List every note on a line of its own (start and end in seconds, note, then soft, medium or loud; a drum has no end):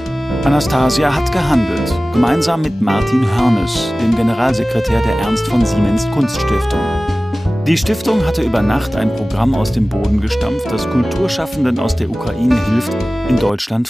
0.00 0.69 E4 medium
0.06 0.42 C2 medium
0.06 ride medium
0.29 0.77 D3 medium
0.29 0.77 F3 medium
0.29 0.77 G3 medium
0.29 0.77 C4 medium
0.29 0.78 A#4 medium
0.29 kick soft
0.43 0.79 A#1 medium
0.43 hi-hat pedal medium
0.43 ride medium
0.66 1.17 G4 medium
0.66 kick medium
0.66 crash medium
0.79 1.15 A1 medium
0.79 1.01 F3 medium
0.79 1.01 A#3 medium
0.79 1.01 E4 medium
0.79 1.01 A4 medium
0.79 1.02 D5 medium
1.16 1.29 C2 medium
1.16 1.56 F4 loud
1.16 ride medium
1.29 1.40 A1 soft
1.40 1.52 F1 medium
1.52 1.89 D2 medium
1.52 1.90 E4 loud
1.52 hi-hat pedal medium
1.52 ride medium
1.76 1.89 D3 medium
1.76 1.89 G3 medium
1.76 1.90 C4 medium
1.76 1.90 F4 medium
1.76 1.90 A#4 medium
1.76 ride medium
1.90 2.26 E2 medium
1.90 2.16 F4 medium
2.13 2.61 E3 medium
2.13 2.62 A3 medium
2.13 2.62 D4 medium
2.13 2.62 G4 medium
2.13 2.59 A4 loud
2.13 2.62 C5 medium
2.13 snare soft
2.27 2.49 F2 medium
2.27 ride medium
2.51 muted upright bass stroke soft
2.64 3.00 G2 medium
2.64 hi-hat pedal soft
2.64 ride medium
2.88 3.00 D3 medium
2.88 3.00 G3 medium
2.88 3.00 C4 medium
2.88 3.01 F4 medium
2.88 3.35 G4 medium
2.88 3.01 A#4 medium
3.01 3.37 A2 medium
3.01 ride medium
3.26 snare soft
3.38 3.74 A#2 medium
3.38 3.77 F4 medium
3.38 ride medium
3.62 kick medium
3.74 4.11 F2 medium
3.74 3.96 E3 medium
3.74 3.96 A3 medium
3.74 3.97 D4 medium
3.74 4.12 E4 loud
3.74 3.97 G4 medium
3.74 3.97 C5 medium
3.74 hi-hat pedal medium
3.74 ride medium
3.99 snare medium
3.99 ride medium
4.11 4.48 D2 medium
4.11 4.52 F4 medium
4.11 ride medium
4.49 4.85 A#1 medium
4.49 4.90 C5 loud
4.49 ride medium
4.86 5.22 C2 medium
4.86 5.24 A#4 loud
4.86 ride medium
5.09 5.22 E3 medium
5.09 5.22 A3 medium
5.09 5.22 D4 medium
5.09 5.23 G4 medium
5.09 5.23 C5 medium
5.23 5.59 A1 medium
5.23 5.47 A4 medium
5.23 hi-hat pedal medium
5.23 ride medium
5.47 5.64 F4 medium
5.47 snare soft
5.47 ride soft
5.60 5.96 A#1 medium
5.60 5.82 E3 medium
5.60 5.82 A3 medium
5.60 5.82 D4 medium
5.60 6.22 E4 loud
5.60 5.82 G4 medium
5.60 5.83 C5 medium
5.60 ride medium
5.84 kick medium
5.97 6.33 B1 medium
5.97 hi-hat pedal medium
5.97 ride medium
6.21 6.39 D4 medium
6.21 ride soft
6.33 6.70 C2 medium
6.33 6.55 E3 medium
6.33 6.56 A3 medium
6.33 6.56 D4 medium
6.33 6.56 G4 medium
6.33 6.56 C5 medium
6.33 ride medium
6.37 6.63 G4 loud
6.61 7.47 G#4 loud
6.70 7.07 E2 medium
6.70 6.93 G#3 medium
6.70 6.93 D4 medium
6.70 6.93 E4 medium
6.70 6.93 F#4 medium
6.70 6.93 B4 medium
6.70 ride medium
6.95 kick medium
7.08 7.44 F#2 medium
7.08 snare medium
7.08 hi-hat pedal medium
7.33 snare medium
7.45 7.81 G#2 medium
7.45 7.66 G#3 medium
7.45 7.66 D4 medium
7.45 7.67 E4 medium
7.45 7.67 F#4 medium
7.45 7.67 B4 medium
7.45 high tom medium
7.71 high tom medium
7.82 8.18 E2 medium
7.82 8.38 F#3 medium
7.82 8.38 B3 medium
7.82 8.39 E4 medium
7.82 8.39 A4 medium
7.82 8.39 C#5 medium
7.82 kick medium
7.82 crash medium
8.06 8.47 B4 medium
8.06 snare medium
8.06 ride medium
8.19 8.55 C#2 medium
8.19 hi-hat pedal medium
8.43 8.59 E4 medium
8.43 ride soft
8.56 8.92 B1 medium
8.56 8.77 F#3 medium
8.56 8.78 B3 medium
8.56 8.81 D4 medium
8.56 8.78 E4 medium
8.56 8.78 A4 medium
8.56 8.78 C#5 medium
8.56 ride medium
8.80 9.51 C#4 medium
8.80 snare soft
8.93 9.29 A1 medium
8.93 9.14 F#3 medium
8.93 9.15 B3 soft
8.93 9.15 E4 medium
8.93 9.15 A4 medium
8.93 9.16 C#5 medium
8.93 ride medium
9.17 ride soft
9.30 9.66 G#1 medium
9.30 hi-hat pedal medium
9.30 ride medium
9.53 9.66 F#3 medium
9.53 9.66 B3 medium
9.53 9.66 E4 medium
9.53 9.66 A4 medium
9.53 9.67 C#5 medium
9.53 ride soft
9.67 10.03 B1 medium
9.67 ride medium
9.91 10.03 A3 medium
9.91 10.03 D4 medium
9.91 10.03 G#4 medium
9.91 10.04 C#5 medium
9.91 10.04 E5 medium
10.04 10.39 C#2 medium
10.04 ride medium
10.27 10.67 B4 medium
10.27 ride medium
10.40 10.77 D2 medium
10.40 hi-hat pedal medium
10.40 ride medium
10.65 11.00 F#3 medium
10.65 11.00 B3 medium
10.65 11.00 E4 medium
10.65 10.80 E4 medium
10.65 11.00 A4 medium
10.65 11.01 C#5 medium
10.65 ride soft
10.78 11.14 E2 medium
10.78 11.02 D4 medium
10.78 ride medium
11.03 11.14 F#3 medium
11.03 11.15 B3 medium
11.03 11.72 C#4 medium
11.03 11.15 E4 medium
11.03 11.15 A4 medium
11.03 11.15 C#5 medium
11.15 11.38 A2 medium
11.15 ride medium
11.39 muted upright bass stroke soft
11.52 11.88 F#2 medium
11.52 hi-hat pedal medium
11.52 ride medium
11.76 11.88 A3 medium
11.76 11.88 D4 medium
11.76 11.89 G#4 medium
11.76 11.89 C#5 medium
11.76 11.89 E5 medium
11.76 ride soft
11.89 12.11 E2 medium
11.89 ride medium
12.13 12.60 E3 medium
12.13 12.61 A3 medium
12.13 12.61 D4 medium
12.13 12.61 G#4 medium
12.13 12.62 B4 medium
12.13 muted upright bass stroke soft
12.13 ride soft
12.26 12.62 D2 medium
12.26 ride medium
12.50 12.89 D4 medium
12.50 kick medium
12.50 crash medium
12.63 12.99 F#2 medium
12.63 hi-hat pedal medium
12.86 12.99 F#3 medium
12.86 12.99 B3 medium
12.86 13.41 E4 medium
12.86 12.99 E4 medium
12.86 12.99 A4 medium
12.86 13.00 C#5 medium
12.86 ride soft
13.00 13.36 F#1 medium
13.00 ride medium
13.24 13.49 F#3 medium
13.24 13.49 B3 medium
13.24 13.49 E4 medium
13.24 13.49 A4 medium
13.24 13.49 D5 medium
13.37 13.49 A1 medium
13.37 13.49 B4 loud
13.37 snare soft
13.37 ride medium